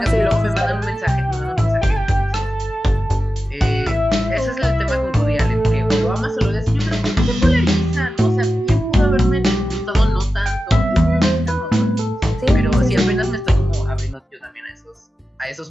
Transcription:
0.06 A1 E5, kick, closed hi-hat
0.31 A1, kick, closed hi-hat
0.56 G5, cross-stick, closed hi-hat
0.82 A5, closed hi-hat
1.06 C2 G5, closed hi-hat
1.30 F#5, closed hi-hat
1.56 A1 E5, kick, closed hi-hat
1.81 G1 G5, kick, closed hi-hat
1.90 A5
1.96 G5
2.08 G1, kick, closed hi-hat
2.33 A5, cross-stick, closed hi-hat
2.60 closed hi-hat
2.85 G1, kick, closed hi-hat
3.10 G1, closed hi-hat
3.36 closed hi-hat
3.61 A1 F#5, kick, closed hi-hat
3.86 A1 E5, kick, closed hi-hat
4.12 snare, closed hi-hat
4.36 C5, closed hi-hat
4.62 C2 E5, closed hi-hat
4.88 C5, closed hi-hat
5.14 A1 D5, kick, closed hi-hat
5.39 A1 A4, kick, closed hi-hat
5.65 A1, kick, closed hi-hat
5.90 snare, closed hi-hat
6.16 closed hi-hat
6.41 A1, kick, closed hi-hat
6.66 A1, closed hi-hat
6.79 snare
6.91 snare
7.04 snare
7.16 A1 C3 G3 B3, kick, crash
7.42 E2, kick, closed hi-hat
7.67 G4, snare, closed hi-hat
7.93 closed hi-hat
8.18 A2 F#4, closed hi-hat
8.43 closed hi-hat
8.68 A1 E4, kick, closed hi-hat
8.93 G1 G3 A3 B3 F#4, kick, closed hi-hat
9.19 B1, kick, closed hi-hat
9.45 G4, snare, closed hi-hat
9.70 snare, closed hi-hat
9.95 G1 A4, kick, snare, closed hi-hat
10.20 closed hi-hat
10.46 G5, closed hi-hat
10.71 A1 G3 B3 C4 E5, kick, closed hi-hat
10.96 E2, kick, closed hi-hat
11.22 C5, snare, closed hi-hat
11.47 B4, closed hi-hat
11.71 A2 G3 B3 C4, snare, closed hi-hat
11.97 A4, closed hi-hat
12.22 A1, kick, snare, closed hi-hat
12.47 G1 G3 A3 B3 G4, kick, closed hi-hat
12.72 B1, kick, closed hi-hat
12.98 F#4, snare, closed hi-hat
13.23 G4, closed hi-hat
13.48 G1, kick, closed hi-hat
13.73 closed hi-hat
13.98 closed hi-hat

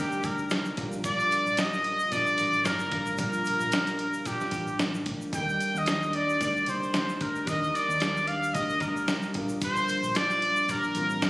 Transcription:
Already playing: D2 D#3 G3 D4 D#4 A#4
0.00 A#3 D4 G4
0.12 shaker
0.23 D2 D4 G4 A#4, kick, closed hi-hat, shaker
0.28 A#3
0.38 shaker
0.50 C2, snare, closed hi-hat, shaker
0.65 shaker
0.76 A#1 D3 F3 G3 A#3 D4 F4 G4, kick, closed hi-hat
0.80 A#2 A#4
0.92 shaker
1.04 D5, kick, closed hi-hat, shaker
1.20 shaker
1.32 closed hi-hat, shaker
1.46 A#1, shaker
1.57 F3 A#3 G4 D#5, snare, closed hi-hat, shaker
1.74 shaker
1.84 closed hi-hat
1.99 shaker
2.09 A#1 A#2 D3 F3 D5, kick, closed hi-hat, shaker
2.13 A#3 D4 G4
2.27 shaker
2.38 A1, closed hi-hat, shaker
2.53 shaker
2.65 G1 A#4, snare, closed hi-hat, shaker
2.79 shaker
2.89 A1 G3 D4, kick, closed hi-hat
2.93 F4 A#4
3.06 shaker
3.18 A#1 A#2 D3 F3 A#3 D4 G4 A#4, kick, closed hi-hat, shaker
3.33 shaker
3.45 closed hi-hat, shaker
3.60 A#1, shaker
3.71 F3 A#3 D4 G4, snare, closed hi-hat, shaker
3.87 closed hi-hat, shaker
3.99 closed hi-hat
4.13 shaker
4.25 A#1 A#2 D3 F3 A#3 D4 G4, kick, closed hi-hat, shaker
4.41 snare, shaker
4.51 A1 A#3 D4 G4, kick, closed hi-hat, shaker
4.56 F3
4.68 shaker
4.79 A1, snare, closed hi-hat, shaker
4.94 shaker
5.06 D2, kick, closed hi-hat
5.22 shaker
5.30 D#2 D#3 G3 A#3 D#4, kick, closed hi-hat, shaker
5.34 A#3 D4 G4 A4 G5
5.41 A#4
5.49 shaker
5.60 closed hi-hat, shaker
5.74 D#2 D#5, shaker
5.86 G3 A#3 D4 G4, snare, closed hi-hat, shaker
6.03 shaker
6.13 D5, closed hi-hat
6.29 shaker
6.40 D2 D#3 G3 A#3 D4 G4 D5, kick, closed hi-hat, shaker
6.57 shaker
6.66 C2 D4 G4 C5, closed hi-hat, shaker
6.71 A#3
6.83 shaker
6.94 D2, snare, closed hi-hat, shaker
7.09 shaker
7.21 D2 A#4, kick, closed hi-hat
7.35 shaker
7.45 D#2 D#3 G3 D4 D#4 D#5, kick, closed hi-hat, shaker
7.50 A#3 D4 G4 A#4
7.64 shaker
7.75 D5, closed hi-hat, shaker
7.89 D#2, shaker
8.00 snare, closed hi-hat, shaker
8.17 shaker
8.28 F5, closed hi-hat
8.43 shaker
8.54 D2 D#3 G3 A#3 D4 G4 D#5, kick, closed hi-hat, shaker
8.70 shaker
8.80 D2 D4 G4 A#4, kick, closed hi-hat, shaker
8.85 A#3
8.97 shaker
9.07 C2, snare, closed hi-hat, shaker
9.22 shaker
9.33 A#1 G3 A#3 D4 F4 G4, kick, closed hi-hat
9.37 A#2 D3 F3 A#4
9.49 shaker
9.61 C5, kick, closed hi-hat, shaker
9.76 shaker
9.88 closed hi-hat, shaker
10.03 A#1, shaker
10.14 F3 A#3 D4 G4 D5, snare, closed hi-hat, shaker
10.30 shaker
10.42 closed hi-hat
10.56 shaker
10.67 A#1 A#2 D3 F3 A#3 A#4, kick, closed hi-hat, shaker
10.71 D4 G4
10.83 shaker
10.94 A1 G3 C4 F4 A#4, closed hi-hat, shaker
11.02 D4
11.10 shaker
11.22 G1 A#4, snare, closed hi-hat, shaker

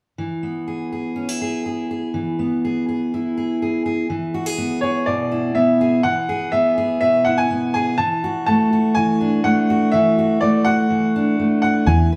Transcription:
0.18 E3
0.43 B3
0.68 G#4
0.92 G#4
1.16 C#4
1.29 E4
1.42 G#4
1.66 G#4
1.91 G#4
2.14 E3
2.39 B3
2.65 G#4
2.89 G#4
3.14 E4
3.38 G#4
3.62 G#4
3.86 G#4
4.10 E3
4.34 F#4
4.46 G#4
4.58 B3
4.81 G#4 C#5
5.06 B2 D5
5.32 E4
5.55 B3 E5
5.81 G#4
6.03 E3 F#5
6.29 G#4
6.52 B3 E5
6.78 G#4
7.01 B2 E5
7.25 E4 F#5
7.38 G#5
7.51 B3
7.74 G#4 G#5
7.98 E3 A5
8.24 F#4
8.46 A3 A5
8.73 F#4
8.95 E3 G#5
9.21 D4
9.44 A3 F#5
9.70 F#4
9.92 E3 E5
10.19 F#4
10.41 A3 D5
10.65 F#4 F#5
10.90 E3
11.16 D4
11.39 A3
11.62 F#4 F#5
11.87 E2 E3 G#5
12.12 B4

